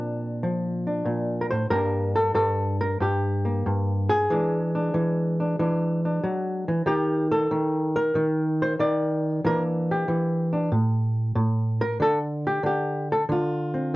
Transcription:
0.00 1.04 A#2 medium
0.00 0.43 F3 medium
0.00 1.68 C4 soft
0.00 0.86 D4 soft
0.00 1.40 A#4 medium
0.43 1.69 F3 medium
0.87 1.68 D4 soft
1.06 1.50 A#2 medium
1.41 1.50 A#4 medium
1.51 1.70 A2 medium
1.51 1.70 C5 medium
1.70 2.34 G2 medium
1.70 4.26 G3 soft
1.70 3.45 A#3 soft
1.70 4.32 D4 soft
1.70 2.14 A#4 loud
2.15 2.34 A4 medium
2.35 2.99 G2 medium
2.35 2.79 A4 medium
2.81 3.00 A#4 medium
3.00 3.64 G2 medium
3.00 4.09 G4 medium
3.45 4.30 A#3 soft
3.66 4.26 G2 medium
4.10 6.66 G#4 loud
4.30 4.93 E3 medium
4.30 6.86 G#3 soft
4.30 4.75 D4 soft
4.75 5.39 D4 soft
4.94 5.57 E3 medium
5.40 5.59 D4 soft
5.59 6.22 E3 medium
5.59 6.05 D4 medium
6.05 6.87 D4 soft
6.24 6.66 F#3 medium
6.68 6.86 E3 medium
6.86 7.50 D#3 medium
6.86 9.41 D#4 medium
6.86 7.30 G4 medium
7.32 7.95 A4 medium
7.51 8.14 D#3 medium
7.96 9.23 A#4 loud
8.15 8.78 D#3 medium
8.62 8.73 C5 medium
8.79 9.43 D#3 medium
8.79 9.43 D5 loud
9.44 10.07 E3 medium
9.44 10.70 A#3 medium
9.44 10.52 D4 medium
9.44 9.62 A#4 loud
9.91 11.81 G4 medium
10.08 10.69 E3 medium
10.53 10.69 D4 soft
10.72 11.34 A2 medium
11.36 11.97 A2 medium
11.81 12.00 A#4 loud
12.00 12.62 D3 medium
12.00 12.18 A4 loud
12.47 12.65 G4 medium
12.63 13.28 D3 medium
12.63 13.09 G4 medium
13.12 13.23 A4 medium
13.29 13.95 D3 medium
13.29 13.95 F4 medium
13.74 13.95 C4 soft

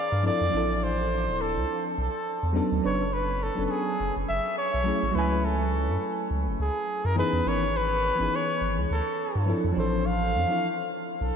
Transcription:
0.00 0.24 D5 medium
0.12 0.30 G2 medium
0.23 0.42 F3 medium
0.23 0.43 C4 medium
0.23 0.43 D4 medium
0.23 0.44 E4 medium
0.23 0.44 A4 medium
0.23 0.85 D5 loud
0.41 0.50 F2 medium
0.49 1.94 F3 medium
0.49 1.95 C4 medium
0.49 1.96 D4 medium
0.54 1.29 A1 loud
0.54 1.97 E4 medium
0.54 1.98 A4 loud
0.83 1.43 C5 loud
1.28 1.58 D1 medium
1.41 1.86 A4 medium
1.56 1.65 C2 loud
1.98 2.09 B1 loud
1.98 2.55 A4 medium
2.43 2.61 E2 medium
2.53 2.80 F#3 medium
2.53 2.81 B3 medium
2.53 2.81 C#4 medium
2.53 2.82 D4 medium
2.53 2.82 A4 loud
2.72 2.80 D2 medium
2.82 3.50 F#1 medium
2.82 3.01 F#3 medium
2.82 3.02 B3 medium
2.82 3.02 C#4 medium
2.82 3.03 D4 medium
2.82 3.03 B4 loud
2.86 3.15 C#5 medium
3.13 3.45 B4 medium
3.43 3.65 A4 medium
3.55 3.67 F#1 medium
3.55 3.97 F#3 medium
3.55 3.97 B3 medium
3.55 3.98 C#4 medium
3.55 3.98 D4 medium
3.55 3.99 A4 medium
3.65 3.72 A4 medium
3.71 4.16 G#4 loud
4.00 4.11 F#1 medium
4.17 4.25 F#1 loud
4.29 4.40 F#1 loud
4.29 4.56 E5 loud
4.58 5.17 C#5 loud
4.74 4.92 B1 medium
4.84 5.03 F#3 medium
4.84 5.04 A3 medium
4.84 5.04 C#4 medium
4.84 5.05 E4 medium
4.88 5.05 G#4 medium
5.03 5.11 A1 medium
5.11 6.56 F#3 medium
5.11 6.57 A3 medium
5.11 6.58 C#4 medium
5.15 5.90 C#2 loud
5.15 6.59 E4 medium
5.15 5.47 B4 medium
5.15 6.60 G#5 loud
5.45 6.31 A4 medium
5.89 5.97 F#2 medium
6.31 6.48 C#2 medium
6.47 6.55 F#1 loud
6.60 6.70 C#2 loud
6.60 7.07 G#4 medium
7.05 7.22 F#2 medium
7.05 7.18 A#4 loud
7.15 7.42 E3 medium
7.15 7.42 B3 medium
7.15 7.43 C#4 medium
7.15 7.43 D#4 medium
7.15 7.44 G#4 loud
7.15 7.50 B4 loud
7.33 7.42 E2 medium
7.45 8.11 G#1 loud
7.45 7.64 E3 medium
7.45 7.64 B3 medium
7.45 7.65 C#4 medium
7.45 7.65 D#4 medium
7.45 7.66 A#4 loud
7.45 7.78 C#5 loud
7.77 8.37 B4 loud
8.15 8.87 E3 medium
8.15 8.88 B3 medium
8.15 8.89 C#4 medium
8.20 8.28 G#1 medium
8.20 8.89 D#4 medium
8.20 8.90 G#4 medium
8.36 8.79 C#5 loud
8.61 8.79 G#1 medium
8.77 8.86 C#2 loud
8.91 9.01 D2 loud
8.91 9.45 A4 medium
9.35 9.53 G2 medium
9.46 9.65 F3 medium
9.46 9.66 C4 medium
9.46 9.66 D4 medium
9.46 9.67 E4 medium
9.46 9.67 A4 medium
9.64 9.73 F2 medium
9.72 10.45 F3 loud
9.72 10.46 C4 medium
9.72 10.47 D4 medium
9.77 10.36 A1 loud
9.77 10.48 E3 medium
9.77 10.49 A4 loud
9.77 10.08 C5 medium
10.06 10.93 F5 loud
10.35 10.45 F2 medium
10.48 10.65 F3 medium
10.48 10.65 C4 medium
10.48 10.66 D4 medium
10.48 10.66 E4 medium
10.48 10.67 A4 medium
11.21 11.32 B1 loud
11.21 11.36 A4 medium

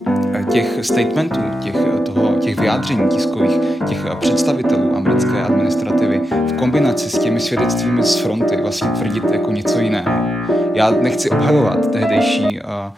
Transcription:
0.06 0.42 G2 medium
0.06 0.42 B3 medium
0.47 0.76 G3 soft
0.47 0.76 A3 soft
0.47 0.77 B3 soft
0.47 0.77 F4 medium
0.89 1.18 G3 soft
0.89 1.18 A3 soft
0.89 1.19 B3 soft
0.89 1.19 F4 medium
1.31 1.67 C2 medium
1.74 2.02 E3 soft
1.74 2.02 B3 soft
1.74 2.03 C4 soft
1.74 2.03 D4 medium
2.16 2.44 E3 soft
2.16 2.44 B3 soft
2.16 2.44 C4 soft
2.16 2.45 D4 soft
2.57 2.93 G1 medium
2.98 3.27 E3 soft
2.98 3.27 B3 soft
2.98 3.27 C4 soft
2.98 3.28 D4 medium
3.39 3.68 E3 medium
3.39 3.69 B3 soft
3.39 3.69 C4 soft
3.39 3.69 D4 medium
3.80 4.17 G1 medium
4.22 4.51 E3 soft
4.22 4.52 B3 soft
4.22 4.51 C4 soft
4.22 4.52 D4 medium
4.63 4.93 E3 medium
4.63 4.93 B3 soft
4.63 4.93 C4 soft
4.63 4.93 D4 medium
5.06 5.42 G1 medium
5.06 5.42 B2 medium
5.48 5.77 E3 medium
5.48 5.77 B3 soft
5.48 5.77 C4 soft
5.48 5.78 D4 medium
5.89 6.18 E3 soft
5.89 6.19 B3 soft
5.89 6.19 C4 soft
5.89 6.19 D4 medium
6.31 6.67 D#2 medium
6.31 6.67 G3 medium
6.73 7.02 F3 soft
6.73 7.02 G3 soft
6.73 7.02 D4 medium
6.73 7.02 D#4 medium
7.13 7.43 F3 medium
7.13 7.43 G3 soft
7.13 7.43 D4 soft
7.13 7.44 D#4 medium
7.57 7.92 A#1 medium
7.97 8.27 F3 medium
7.97 8.27 G3 soft
7.97 8.27 D4 soft
7.97 8.27 D#4 medium
8.40 8.69 F3 medium
8.40 8.69 G3 medium
8.40 8.69 D4 soft
8.40 8.69 D#4 medium
8.81 9.17 A#1 medium
9.23 9.52 F3 medium
9.23 9.52 G3 soft
9.23 9.52 D4 soft
9.23 9.52 D#4 medium
9.65 9.94 F3 soft
9.65 9.94 G3 medium
9.65 9.94 D4 medium
9.65 9.94 D#4 medium
10.06 10.42 A#1 medium
10.48 10.77 F3 medium
10.48 10.77 G3 soft
10.48 10.77 D4 soft
10.48 10.77 D#4 medium
10.90 11.19 F3 medium
10.90 11.19 G3 medium
10.90 11.19 D4 soft
10.90 11.19 D#4 medium
11.31 11.67 A#1 medium
11.31 11.67 D3 medium
11.73 12.02 A3 soft
11.73 12.02 A#3 soft
11.73 12.02 C4 soft
11.73 12.02 D4 soft
12.02 12.11 E5 medium
12.13 12.44 A3 soft
12.13 12.44 A#3 soft
12.13 12.44 C4 soft
12.13 12.44 D4 medium
12.13 12.16 E5 medium
12.17 12.42 F5 medium
12.43 12.50 D#5 medium

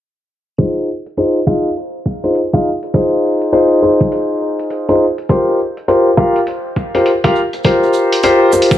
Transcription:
0.58 0.87 D#4 medium
0.58 0.87 F4 medium
0.58 0.87 G#4 medium
0.58 0.87 C5 medium
0.58 kick loud
0.58 closed hi-hat medium
1.06 closed hi-hat soft
1.17 1.38 D#4 medium
1.17 1.38 F4 medium
1.17 1.38 G#4 medium
1.17 1.38 C5 medium
1.17 closed hi-hat medium
1.47 1.67 D#4 medium
1.47 1.67 F4 medium
1.47 1.67 G#4 medium
1.47 1.67 F5 medium
1.47 kick medium
2.06 kick medium
2.24 2.38 D#4 medium
2.24 2.39 F4 medium
2.24 2.38 G#4 medium
2.24 2.38 C5 medium
2.24 closed hi-hat soft
2.35 closed hi-hat medium
2.53 2.68 D#4 medium
2.53 2.68 F4 medium
2.53 2.68 G#4 medium
2.53 2.68 F5 medium
2.53 kick loud
2.53 closed hi-hat medium
2.83 closed hi-hat soft
2.94 3.50 D#4 medium
2.94 3.50 F4 medium
2.94 3.50 G#4 medium
2.94 3.50 C5 medium
2.94 kick loud
2.94 closed hi-hat medium
3.42 closed hi-hat soft
3.53 3.79 D#4 medium
3.53 3.79 F4 medium
3.53 3.79 G#4 medium
3.53 3.79 C5 medium
3.53 closed hi-hat medium
3.82 4.85 D#4 medium
3.82 4.85 F4 medium
3.82 4.84 G#4 medium
3.82 4.85 C5 medium
4.01 kick loud
4.01 closed hi-hat medium
4.12 closed hi-hat medium
4.59 closed hi-hat soft
4.70 closed hi-hat medium
4.89 5.03 D#4 medium
4.89 5.03 F4 medium
4.89 5.03 G#4 medium
4.89 5.03 C5 medium
4.89 closed hi-hat medium
5.18 closed hi-hat medium
5.29 5.58 F4 medium
5.29 5.58 G4 medium
5.29 5.58 A#4 medium
5.29 5.58 C5 medium
5.29 kick loud
5.29 closed hi-hat medium
5.29 shaker medium
5.48 shaker soft
5.59 shaker medium
5.77 closed hi-hat soft
5.77 shaker soft
5.88 6.09 F4 medium
5.88 6.09 G4 medium
5.88 6.09 A#4 medium
5.88 6.09 C5 medium
5.88 closed hi-hat medium
5.88 shaker soft
6.17 6.38 F4 medium
6.17 6.38 G4 medium
6.17 6.38 A#4 medium
6.17 6.38 F5 medium
6.17 kick loud
6.17 shaker medium
6.35 closed hi-hat soft
6.35 shaker soft
6.47 closed hi-hat medium
6.47 shaker medium
6.76 kick medium
6.76 shaker medium
6.95 7.09 F4 medium
6.95 7.09 G4 medium
6.95 7.09 A#4 medium
6.95 7.09 C5 medium
6.95 closed hi-hat soft
6.95 shaker soft
7.06 closed hi-hat medium
7.06 shaker medium
7.24 7.39 F4 medium
7.24 7.39 G4 medium
7.24 7.39 A#4 medium
7.24 7.39 F5 medium
7.24 kick loud
7.24 closed hi-hat medium
7.35 shaker medium
7.53 closed hi-hat medium
7.53 shaker soft
7.63 8.21 F4 medium
7.63 8.21 G4 medium
7.63 8.21 A#4 medium
7.63 8.21 C5 medium
7.63 kick loud
7.63 closed hi-hat medium
7.63 shaker soft
7.83 shaker soft
7.93 shaker medium
8.12 closed hi-hat soft
8.12 shaker soft
8.23 8.50 F4 medium
8.23 8.50 G4 medium
8.23 8.50 A#4 medium
8.23 8.50 C5 loud
8.23 closed hi-hat medium
8.23 shaker medium
8.52 8.78 F4 medium
8.52 8.78 G4 medium
8.52 8.78 A#4 medium
8.52 8.78 C5 medium
8.52 shaker medium
8.62 closed hi-hat soft
8.71 kick loud
8.71 shaker soft

